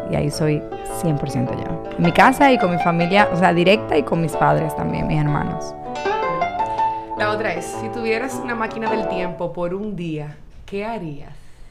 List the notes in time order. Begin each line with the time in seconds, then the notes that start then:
Already playing: A2 E5
0.32 A2
0.72 G4
0.89 A2
1.29 C#4
1.46 A2
1.85 G3
2.02 A2 F5
2.22 G5
2.41 F5
2.60 A2 F5
2.80 G5
2.99 G4 F5
3.17 A2 C#5
3.56 C#4
3.75 A2
4.13 G3
4.31 D2 D3 A3 D4 F#4
4.89 D2
5.28 F#4
5.46 D2
5.86 B3
5.95 D4
6.04 F#2 A4
6.22 C5
6.41 G2 F5
6.59 A2 A5
6.78 A5
7.17 A2
7.56 G4
7.73 A2
8.12 C#4
8.31 B2
8.67 C#3
8.86 D2 D3 B3 E4 A5
8.91 F#4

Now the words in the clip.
y ahí soy 100% yo. En mi casa y con mi familia, o sea, directa y con mis padres también, mis hermanos. Cool. La otra es, si tuvieras una máquina del tiempo por un día, ¿qué harías?